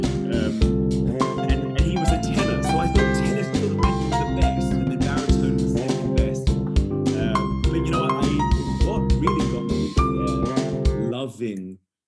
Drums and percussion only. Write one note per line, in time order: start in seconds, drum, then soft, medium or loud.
0.03 snare loud
0.03 closed hi-hat medium
0.32 open hi-hat medium
0.62 kick loud
0.62 closed hi-hat medium
0.91 closed hi-hat medium
1.20 snare loud
1.20 closed hi-hat medium
1.49 kick medium
1.49 closed hi-hat medium
1.78 kick medium
1.78 closed hi-hat medium
2.08 kick loud
2.08 closed hi-hat medium
2.37 snare loud
2.37 closed hi-hat medium
2.66 closed hi-hat medium
2.95 kick loud
2.95 closed hi-hat medium
3.25 closed hi-hat medium
3.54 snare loud
3.54 closed hi-hat medium
3.83 kick loud
3.83 open hi-hat medium
4.00 snare soft
4.12 closed hi-hat medium
4.42 kick medium
4.42 closed hi-hat medium
4.71 high tom medium
4.87 mid tom medium
5.01 snare medium
5.17 snare medium
5.29 kick loud
5.29 closed hi-hat medium
5.29 splash medium
5.58 closed hi-hat medium
5.76 snare soft
5.88 snare medium
5.88 closed hi-hat medium
6.18 kick medium
6.18 closed hi-hat medium
6.47 kick medium
6.47 closed hi-hat medium
6.76 kick medium
6.76 closed hi-hat medium
7.06 snare medium
7.06 closed hi-hat medium
7.35 closed hi-hat medium
7.64 kick loud
7.64 closed hi-hat medium
7.93 closed hi-hat medium
8.22 snare medium
8.22 closed hi-hat medium
8.52 kick medium
8.52 open hi-hat medium
8.81 kick medium
8.81 closed hi-hat medium
9.10 kick medium
9.10 closed hi-hat medium
9.39 snare loud
9.39 closed hi-hat medium
9.69 open hi-hat medium
9.97 kick loud
9.97 closed hi-hat medium
10.27 closed hi-hat medium
10.44 snare soft
10.56 snare loud
10.56 closed hi-hat medium
10.85 kick medium
10.85 closed hi-hat medium